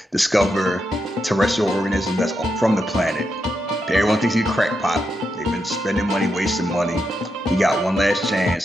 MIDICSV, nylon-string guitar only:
0, 0, Header, 1, 2, 480
1, 0, Start_track
1, 0, Tempo, 504626
1, 385, Time_signature, 4, 2, 24, 8
1, 8152, End_track
2, 0, Start_track
2, 0, Title_t, "Nylon-string guitar"
2, 0, Program_c, 0, 24
2, 392, Note_on_c, 0, 57, 69
2, 564, Note_off_c, 0, 57, 0
2, 627, Note_on_c, 0, 60, 61
2, 801, Note_off_c, 0, 60, 0
2, 878, Note_on_c, 0, 62, 67
2, 1048, Note_off_c, 0, 62, 0
2, 1110, Note_on_c, 0, 60, 63
2, 1283, Note_off_c, 0, 60, 0
2, 1345, Note_on_c, 0, 58, 74
2, 1520, Note_off_c, 0, 58, 0
2, 1594, Note_on_c, 0, 60, 60
2, 1766, Note_off_c, 0, 60, 0
2, 1839, Note_on_c, 0, 60, 65
2, 2010, Note_off_c, 0, 60, 0
2, 2076, Note_on_c, 0, 58, 70
2, 2247, Note_off_c, 0, 58, 0
2, 2322, Note_on_c, 0, 57, 73
2, 2492, Note_off_c, 0, 57, 0
2, 2583, Note_on_c, 0, 60, 61
2, 2745, Note_off_c, 0, 60, 0
2, 2804, Note_on_c, 0, 62, 67
2, 2973, Note_off_c, 0, 62, 0
2, 3036, Note_on_c, 0, 60, 61
2, 3208, Note_off_c, 0, 60, 0
2, 3294, Note_on_c, 0, 60, 79
2, 3460, Note_off_c, 0, 60, 0
2, 3527, Note_on_c, 0, 62, 60
2, 3695, Note_off_c, 0, 62, 0
2, 3766, Note_on_c, 0, 62, 73
2, 3935, Note_off_c, 0, 62, 0
2, 4014, Note_on_c, 0, 60, 73
2, 4179, Note_off_c, 0, 60, 0
2, 4252, Note_on_c, 0, 57, 77
2, 4418, Note_off_c, 0, 57, 0
2, 4481, Note_on_c, 0, 60, 64
2, 4651, Note_off_c, 0, 60, 0
2, 4717, Note_on_c, 0, 62, 77
2, 4888, Note_off_c, 0, 62, 0
2, 4966, Note_on_c, 0, 60, 65
2, 5134, Note_off_c, 0, 60, 0
2, 5192, Note_on_c, 0, 58, 83
2, 5365, Note_off_c, 0, 58, 0
2, 5438, Note_on_c, 0, 60, 66
2, 5608, Note_off_c, 0, 60, 0
2, 5673, Note_on_c, 0, 60, 69
2, 5845, Note_off_c, 0, 60, 0
2, 5910, Note_on_c, 0, 58, 73
2, 6083, Note_off_c, 0, 58, 0
2, 6136, Note_on_c, 0, 57, 76
2, 6314, Note_off_c, 0, 57, 0
2, 6371, Note_on_c, 0, 60, 66
2, 6550, Note_off_c, 0, 60, 0
2, 6608, Note_on_c, 0, 62, 76
2, 6788, Note_off_c, 0, 62, 0
2, 6855, Note_on_c, 0, 60, 61
2, 7032, Note_off_c, 0, 60, 0
2, 7091, Note_on_c, 0, 60, 78
2, 7269, Note_off_c, 0, 60, 0
2, 7577, Note_on_c, 0, 62, 75
2, 7753, Note_off_c, 0, 62, 0
2, 7830, Note_on_c, 0, 60, 73
2, 8000, Note_off_c, 0, 60, 0
2, 8048, Note_on_c, 0, 57, 86
2, 8152, Note_off_c, 0, 57, 0
2, 8152, End_track
0, 0, End_of_file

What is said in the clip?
discover terrestrial organism that's from the planet. Everyone thinks he's a crackpot. They've been spending money, wasting money. He got one last chance,